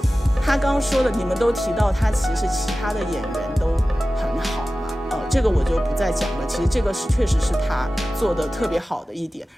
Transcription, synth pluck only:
\new Staff \with { instrumentName = "Synth pluck" } { \time 4/4 \key fis \dorian \tempo 4 = 136 r4 dis''4 r4. e''8 | r4 fis''4 r4. dis''8 | r4 e''4 r4. fis''8 | r4 dis''2. |
r4 dis''4 r4. e''8 | }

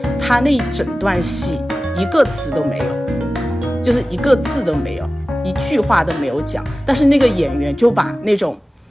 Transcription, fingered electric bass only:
\new Staff \with { instrumentName = "Fingered electric bass" } { \clef bass \time 5/4 \key des \mixolydian \tempo 4 = 109 des,4 des,8 r16 aes,,8. des,8 r16 f,8 r16 aes,,8 r16 des16~ | des8 ces,8. f,8. aes,,8. des,8 r16 des,8 ees,8 des,8 | des,16 r16 des,8 r8 aes,,4. aes,,8 des,8 r16 des8 r16 | }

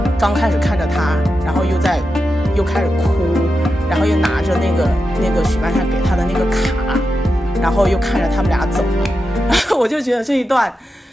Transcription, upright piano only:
\new Staff \with { instrumentName = "Upright piano" } { \time 4/4 \key g \minor \tempo 4 = 100 c'8 d'8 f8 a8 f8 c'8 c'8 d'8 | g8 bes8 g8 c'8 c'8 ees'8 g8 bes8 | f8 a8 a8 c'8 f8 a8 c'8 c'8 | f8 bes8 bes8 d'8 f8 g8 f8 bes8 | }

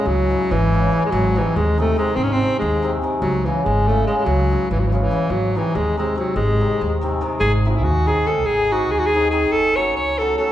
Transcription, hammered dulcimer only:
\new Staff \with { instrumentName = "Hammered dulcimer" } { \clef bass \time 5/8 \tempo 4 = 143 r8 <cis e gis cis'>8 r8 <cis e gis cis'>8 <cis e gis cis'>8 | r8 <bis, dis gis bis>8 r8 <bis, dis gis bis>8 <bis, dis gis bis>8 | r8 <bis, dis gis bis>8 r8 <bis, dis gis bis>8 <bis, dis gis bis>8 | r8 <cis e gis cis'>8 r8 <cis e gis cis'>8 <cis e gis cis'>8 |
r8 <cis e gis cis'>8 r8 <cis e gis cis'>8 <cis e gis cis'>8 | r8 <bis, dis gis bis>8 r8 <bis, dis gis bis>8 <bis, dis gis bis>8 | r8 <bis, dis gis bis>8 r8 <bis, dis gis bis>8 <bis, dis gis bis>8 | r8 <dis gis bis dis' gis'>8 r8 <dis gis bis dis' gis'>8 <dis gis bis dis' gis'>8 |
r8 <dis gis bis dis' gis'>8 r8 <dis gis bis dis' gis'>8 <dis gis bis dis' gis'>8 | r8 <fis a cis' fis' a'>8 r8 <fis a cis' fis' a'>8 <fis a cis' fis' a'>8 | }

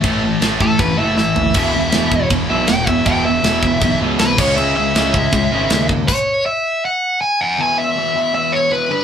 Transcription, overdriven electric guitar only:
\new Staff \with { instrumentName = "Overdriven electric guitar" } { \time 4/4 \key e \major \tempo 4 = 159 r4. a'8 b'8 e''8 e''4~ | e''2 r8 e''8 g''8 e''8 | g''8 e''2 r8 b'8 cis''8 | e''8 e''2. r8 |
cis''4 e''4 fis''4 gis''8 <fis'' gis''>8 | gis''8 e''4. e''8 cis''8 b'8 b'8 | }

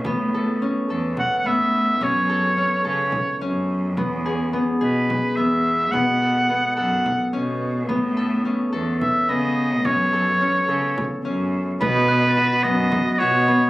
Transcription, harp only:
\new Staff \with { instrumentName = "Harp" } { \time 7/8 \key b \mixolydian \tempo 4 = 107 b8 a'8 cis'8 a'4 b4 | cis'8 a'8 cis'8 a'4 cis'4 | b8 gis'8 b8 gis'4 b4 | b8 a'8 b8 a'4 cis'4 |
b8 a'8 cis'8 a'4 b4 | cis'8 a'8 cis'8 a'4 cis'4 | b4 fis'8 b4 fis'8 b8 | }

